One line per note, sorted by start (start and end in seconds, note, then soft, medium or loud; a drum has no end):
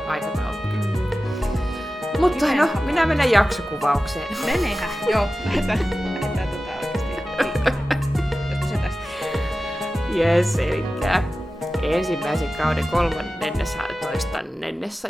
0.00 1.96 D#3 loud
0.00 1.48 C#4 medium
0.00 0.37 C#5 medium
0.04 0.20 G#3 medium
0.22 1.40 G#3 loud
0.22 shaker medium
0.35 2.28 A#3 medium
0.35 0.96 D#5 loud
0.35 kick loud
0.35 shaker medium
0.53 shaker soft
0.64 1.32 G#2 medium
0.64 1.21 D#4 medium
0.64 1.22 F#4 medium
0.64 1.22 A#4 medium
0.82 shaker medium
0.94 2.05 F#3 medium
0.94 1.42 B4 medium
0.94 kick loud
0.94 shaker medium
1.12 cross-stick medium
1.12 shaker soft
1.23 1.51 B3 medium
1.23 1.51 D#4 medium
1.23 1.52 F#4 medium
1.23 1.52 C#5 loud
1.41 1.50 D#1 medium
1.41 1.53 G#3 loud
1.41 low woodblock medium
1.41 shaker medium
1.53 1.66 G#1 loud
1.53 2.05 G#3 medium
1.53 1.80 B3 medium
1.53 1.80 D#4 medium
1.53 1.81 F#4 medium
1.53 1.81 A#4 medium
1.53 2.17 D#5 loud
1.53 kick loud
1.53 shaker medium
1.73 shaker soft
2.02 4.00 D#3 loud
2.02 shaker medium
2.13 2.32 B3 medium
2.13 3.89 C#4 medium
2.13 2.32 D#4 medium
2.13 2.32 F#4 medium
2.13 2.33 A#4 medium
2.13 2.75 C#5 loud
2.13 kick loud
2.13 cross-stick medium
2.13 shaker medium
2.32 2.44 G#3 medium
2.32 shaker soft
2.45 2.61 G#3 medium
2.62 3.80 G#3 loud
2.62 low woodblock medium
2.62 shaker medium
2.75 4.61 B3 medium
2.75 3.38 B4 loud
2.75 kick loud
2.75 shaker medium
2.93 shaker soft
3.04 3.25 D#2 loud
3.22 low woodblock medium
3.22 shaker medium
3.34 3.46 D#1 loud
3.34 4.00 F#3 medium
3.34 3.83 D#5 loud
3.34 kick loud
3.34 shaker medium
3.51 cross-stick medium
3.51 shaker soft
3.81 3.94 G#3 loud
3.81 low woodblock medium
3.81 shaker medium
3.95 4.06 F#1 loud
3.95 4.45 G#3 medium
3.95 4.57 C#5 loud
3.95 kick loud
3.95 shaker medium
4.12 shaker soft
4.42 6.76 D#3 loud
4.42 shaker medium
4.54 6.29 C#4 medium
4.54 5.17 D#5 loud
4.54 kick loud
4.54 cross-stick medium
4.54 shaker medium
4.72 4.84 G#3 medium
4.72 shaker soft
4.85 5.01 G#3 medium
5.02 6.21 G#3 loud
5.02 shaker medium
5.15 7.08 A#3 medium
5.15 5.75 F5 loud
5.15 kick loud
5.15 shaker medium
5.33 shaker soft
5.44 6.12 F#2 medium
5.44 6.01 C#4 medium
5.44 6.01 F4 medium
5.44 6.02 G#4 medium
5.44 6.02 A#4 medium
5.62 shaker medium
5.75 6.85 F#3 medium
5.75 6.37 F#5 loud
5.75 kick loud
5.75 shaker medium
5.92 cross-stick medium
5.92 shaker soft
6.04 6.31 C#4 loud
6.04 6.31 F4 medium
6.04 6.32 G#4 medium
6.04 6.32 D#5 loud
6.22 6.30 C#2 medium
6.22 6.34 G#3 loud
6.22 low woodblock medium
6.22 shaker medium
6.34 6.46 F#1 loud
6.34 6.85 G#3 medium
6.34 6.60 C#4 medium
6.34 6.61 F4 medium
6.34 6.61 G#4 medium
6.34 6.61 A#4 medium
6.34 6.97 B4 loud
6.34 kick loud
6.34 shaker medium
6.52 shaker soft
6.82 8.80 D#3 loud
6.82 shaker medium
6.94 7.12 C#4 medium
6.94 8.68 C#4 medium
6.94 7.13 F4 medium
6.94 7.13 G#4 medium
6.94 7.13 A#4 medium
6.94 7.24 C#5 loud
6.94 kick loud
6.94 cross-stick medium
6.94 shaker medium
7.12 7.24 G#3 medium
7.12 shaker soft
7.25 7.41 G#3 medium
7.25 7.84 D#5 loud
7.41 8.73 G#3 loud
7.41 low woodblock medium
7.41 shaker medium
7.55 8.68 C#2 loud
7.55 9.48 A#3 medium
7.55 kick medium
7.55 shaker medium
7.73 shaker soft
8.02 low woodblock medium
8.02 shaker medium
8.15 9.61 F#4 loud
8.15 8.77 F5 loud
8.15 kick loud
8.15 shaker medium
8.31 9.94 D#4 medium
8.31 cross-stick medium
8.31 shaker soft
8.61 8.80 F#3 medium
8.61 low woodblock medium
8.61 shaker medium
8.74 8.86 G#1 loud
8.74 9.25 G#3 medium
8.74 9.07 D#5 loud
8.74 kick loud
8.74 shaker medium
8.92 shaker soft
9.05 9.97 C#5 loud
9.21 11.55 D#3 loud
9.21 shaker medium
9.34 11.08 C#4 medium
9.34 kick loud
9.34 cross-stick medium
9.34 shaker medium
9.51 9.62 G#3 medium
9.51 shaker soft
9.63 9.79 G#3 medium
9.80 11.00 G#3 loud
9.80 shaker medium
9.93 11.80 B3 medium
9.93 10.56 B4 loud
9.93 kick medium
9.93 shaker medium
10.12 shaker soft
10.24 10.92 G#2 medium
10.24 10.81 D#4 medium
10.24 10.82 F#4 medium
10.24 10.82 B4 medium
10.43 shaker medium
10.54 11.65 F#3 medium
10.54 11.02 D#5 medium
10.54 kick loud
10.54 shaker medium
10.72 cross-stick medium
10.72 shaker soft
10.83 11.11 B3 loud
10.83 11.11 D#4 loud
10.83 11.11 F#4 medium
10.83 11.12 C#5 loud
11.01 11.10 D#1 medium
11.01 11.13 G#3 loud
11.01 low woodblock medium
11.01 shaker medium
11.13 11.26 G#1 loud
11.13 11.65 G#3 medium
11.13 11.40 B3 medium
11.13 11.40 D#4 medium
11.13 11.41 F#4 medium
11.13 11.41 A#4 medium
11.13 kick medium
11.13 shaker medium
11.32 shaker soft
11.61 13.60 D#3 loud
11.61 shaker medium
11.73 11.92 B3 medium
11.73 13.48 C#4 medium
11.73 11.92 D#4 medium
11.73 11.93 F#4 medium
11.73 11.93 A#4 medium
11.73 12.36 D#5 loud
11.73 kick loud
11.73 cross-stick medium
11.73 shaker medium
11.91 12.03 G#3 medium
11.91 shaker soft
12.04 12.20 G#3 medium
12.21 13.40 G#3 loud
12.21 low woodblock medium
12.21 shaker medium
12.34 14.27 A#3 medium
12.34 12.96 F5 loud
12.34 kick medium
12.34 shaker medium
12.52 shaker soft
12.64 12.85 D#2 loud
12.82 low woodblock medium
12.82 shaker medium
12.94 13.06 D#1 loud
12.94 13.60 F#3 medium
12.94 13.42 F#5 loud
12.94 kick loud
12.94 shaker medium
13.12 cross-stick medium
13.12 shaker soft
13.41 13.53 G#3 loud
13.41 low woodblock medium
13.41 shaker medium
13.54 13.66 F#1 loud
13.54 14.05 G#3 medium
13.54 14.16 B4 loud
13.54 kick loud
13.54 shaker medium
13.72 shaker soft
14.01 14.38 D#3 loud
14.01 shaker medium
14.14 14.38 C#4 medium
14.14 14.38 C#5 loud
14.14 kick loud
14.14 cross-stick medium
14.14 shaker soft
14.32 14.38 G#3 medium
14.32 shaker soft